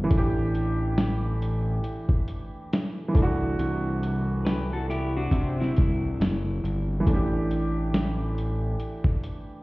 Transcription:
0.04 E3
0.08 A1 A3, kick, closed hi-hat
0.13 D4
0.17 G4
0.55 closed hi-hat
0.98 snare, closed hi-hat
1.42 closed hi-hat
1.84 closed hi-hat
2.09 kick
2.28 closed hi-hat
2.73 snare, closed hi-hat
3.08 E3
3.13 C2 A3, kick
3.17 D4, closed hi-hat
3.22 F#4
3.59 C2, closed hi-hat
4.03 closed hi-hat
4.45 G4 B4, snare, closed hi-hat
4.73 F#4 A4
4.90 E4 G4, closed hi-hat
5.17 D4 F#4
5.31 C3, kick, closed hi-hat
5.60 C4 E4, snare
5.76 C2, kick, closed hi-hat
6.20 F#1, snare, closed hi-hat
6.64 G1, closed hi-hat
7.00 E3
7.05 A1 A3, kick, closed hi-hat
7.10 D4
7.14 G4
7.51 closed hi-hat
7.94 snare, closed hi-hat
8.38 closed hi-hat
8.80 closed hi-hat
9.04 kick
9.24 closed hi-hat

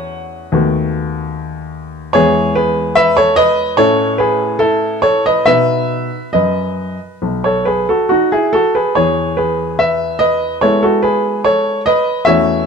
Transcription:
Already playing: E2 A3 C#4 F#4 C#5 F#5
0.52 D#2 A3 B3 F#4
2.13 E2 G#3 B3 E4 G#4 C#5
2.55 G#4 B4
2.95 B4 E5
3.17 A4 C#5
3.36 B4 D#5
3.77 A2 A3 C#4 E4 A4 C#5
4.18 G#4 B4
4.59 E4 A4
5.02 A4 C#5
5.26 B4 D#5
5.46 B2 B3 D#4 B4 E5
6.33 F#2 B4 D#5
7.22 B1
7.44 A4 C#5
7.65 G#4 B4
7.89 F#4 A4
8.09 D#4 F#4
8.32 E4 G#4
8.53 F#4 A4
8.75 G#4 B4
8.95 E2 G#4 C#5
9.37 G#4 B4
9.79 B4 E5
10.19 B4 D#5
10.61 G#3 B3 E4 A4 C#5
10.83 F#4 A4
11.03 G#4 B4
11.44 A4 C#5
11.86 B4 D#5
12.25 E2 A3 C#4 F#4 C#5 E5

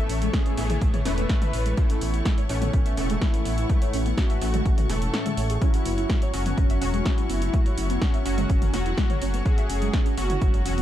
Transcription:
Already playing: A2 E3 A3 A4 C#5 E5 C#6
0.10 A1 C#4, open hi-hat
0.22 G#3, closed hi-hat
0.33 C#4 G#4, kick, snare, closed hi-hat
0.46 C#4, closed hi-hat
0.57 A1 A2 E3 A3 B3, open hi-hat
0.70 E4, closed hi-hat, mid tom
0.81 A1 G#3, kick, closed hi-hat
0.94 C#5, closed hi-hat, mid tom
1.05 E1 A2 E3 A3 C#4 B4, snare, open hi-hat
1.18 B3, closed hi-hat
1.29 C#4, kick, snare, closed hi-hat
1.42 E5, closed hi-hat, mid tom
1.53 A1 C#4, open hi-hat
1.66 G#3, closed hi-hat
1.77 A2 E3 A3 C#4 E4 F#5, kick, closed hi-hat
1.90 C#4, closed hi-hat
2.01 A1 B3, open hi-hat
2.14 E4, closed hi-hat
2.25 G#3, kick, snare, closed hi-hat
2.38 C#5, closed hi-hat
2.49 A1 A2 E3 A3 C#4, open hi-hat
2.62 B3, closed hi-hat, mid tom
2.73 A1 C#4, kick, closed hi-hat
2.86 E5, closed hi-hat
2.97 E1 A2 E3 A3 C#4, open hi-hat
3.10 G#3, closed hi-hat
3.21 C#4 E4, kick, snare, closed hi-hat
3.34 C#4, closed hi-hat
3.45 A1 B3, open hi-hat
3.58 E4, closed hi-hat
3.69 A2 E3 G#3 A3, kick, closed hi-hat
3.82 C#5, closed hi-hat
3.93 A1 C#4, open hi-hat
4.06 B3, closed hi-hat
4.17 C#4 F#4, kick, snare, closed hi-hat
4.30 E5, closed hi-hat
4.41 A1 A2 E3 A3 C#4, open hi-hat
4.54 G#3, closed hi-hat, mid tom
4.66 A1 C#4, kick, closed hi-hat
4.78 C#4, closed hi-hat, mid tom
4.89 E1 A2 E3 A3 C#4 A4, snare, open hi-hat
5.02 C#4, closed hi-hat
5.14 C#4, snare, closed hi-hat
5.26 G#3, closed hi-hat, mid tom
5.37 A1 C#5, open hi-hat
5.50 G#4, closed hi-hat
5.61 F#3 A3 C#4 E4 F#4 C#5 F#5, kick, closed hi-hat
5.74 C#4, closed hi-hat
5.85 F#1 B3, open hi-hat
5.98 E4, closed hi-hat
6.09 G#3, kick, snare, closed hi-hat
6.22 C#5, closed hi-hat
6.33 F#1 F#3 C#4 F#4, open hi-hat
6.46 B3, closed hi-hat, mid tom
6.57 F#1 C#4, kick, closed hi-hat
6.70 E5, closed hi-hat
6.81 E1 F#3 C#4 F#4, open hi-hat
6.94 G#3, closed hi-hat
7.05 C#4 E4, kick, snare, closed hi-hat
7.18 C#4, closed hi-hat
7.29 F#1 B3, open hi-hat
7.42 E4, closed hi-hat
7.53 F#3 G#3 C#4 F#4, kick, closed hi-hat
7.66 C#5, closed hi-hat
7.77 F#1 C#4, open hi-hat
7.90 B3, closed hi-hat
8.02 C#4, kick, snare, closed hi-hat
8.14 E5, closed hi-hat
8.25 F#1 F#3 C#4 F#4, open hi-hat
8.38 G#3, closed hi-hat, mid tom
8.49 F#1 C#4, kick, closed hi-hat
8.62 C#4, closed hi-hat, mid tom
8.73 E1 F#3 B3 C#4 F#4, snare, open hi-hat
8.86 E4, closed hi-hat
8.97 G#3, kick, snare, closed hi-hat
9.10 C#5, closed hi-hat, mid tom
9.21 F#1 C#4, open hi-hat
9.34 B3, closed hi-hat
9.46 F#3 C#4 F#4 G#4, kick, closed hi-hat
9.58 E5, closed hi-hat
9.69 F#1 C#4, open hi-hat
9.82 G#3, closed hi-hat
9.94 C#4, kick, snare, closed hi-hat
10.06 C#4, closed hi-hat
10.17 F#1 F#3 B3 C#4 F#4, open hi-hat
10.30 E4, closed hi-hat, mid tom
10.41 F#1 G#3, kick, closed hi-hat
10.54 C#5, closed hi-hat
10.65 E1 F#3 C#4 F#4, open hi-hat
10.78 B3, closed hi-hat

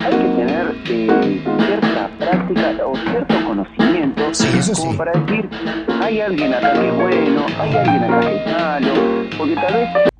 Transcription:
0.11 F#2 A#3 C4 D#4 F#4, kick, ride
0.48 G#2, kick, ride
0.85 F2, kick, hi-hat pedal, ride
1.08 A#3 C4 D#4 F#4, ride
1.22 D#2, kick, ride
1.45 G#3 B3 D#4 F4
1.59 C#2, snare
1.82 snare
1.96 hi-hat pedal
2.19 snare
2.32 high tom
2.56 snare
2.93 snare
3.06 floor tom, hi-hat pedal
3.29 snare
3.79 snare
4.03 kick
4.17 snare, hi-hat pedal
4.39 snare
4.53 high tom
4.77 kick
4.90 mid tom
5.14 mid tom
5.28 floor tom, hi-hat pedal
5.51 snare
5.65 snare
5.87 A#3 C#4 F4 A#4, snare
6.01 D#2, kick, ride
6.24 muted upright bass stroke
6.38 C2 D#5, kick, hi-hat pedal, ride
6.50 snare
6.62 F5, muted upright bass stroke, snare, ride
6.74 A#1 A#3 C#4 F4 G4 D#5, kick, ride
6.99 C#5
7.11 G1 A#3 C#4 F4 G4, kick, ride
7.24 snare
7.36 snare
7.48 G#1, kick, hi-hat pedal, ride
7.71 F5, ride
7.85 A#1 G5, kick, ride
8.08 A#3 C#4 F4 A#4 F5
8.21 D#2, kick, ride
8.26 D#5
8.45 muted upright bass stroke, snare
8.58 F2, kick, hi-hat pedal, ride
8.82 snare, ride
8.95 G2 A#3 C#4 F4 G4, kick, ride
9.31 G#2, kick, ride
9.57 G#5
9.68 F2, kick, ride
9.72 F5
9.95 D5
10.05 D#2 A#3, snare, hi-hat pedal

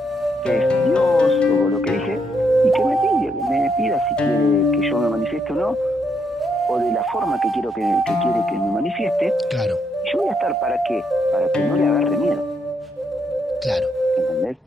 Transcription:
Already playing: C3 D5
0.46 C3 C5
0.70 G3
0.96 C4
1.19 D4
1.42 G4
1.87 A#2 A#4
2.34 C5
2.74 A#5
2.79 G5
3.40 G5
3.47 F5
4.17 D3 D5
5.56 C5
6.03 D5
6.47 F5
7.08 A#5
7.14 G5
7.82 G5
8.06 F3 F5
8.99 D5
9.24 C5
9.94 D5
10.20 F5 G5
10.30 F5
10.86 D5
11.11 C5
11.54 D3 D5
12.97 C5
13.03 D5
13.12 C5
13.19 D5
13.31 C5
13.39 D5
13.49 C5
13.56 D5
13.65 C5
13.93 C5

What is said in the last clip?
que es Dios o lo que dije, y que me pida, que me pida si quiere que yo me manifieste o no, o de la forma que quiero que, que quiere que me manifieste, Claro, yo voy a estar para qué? Para que no le agarre miedo, claro. ¿entendés?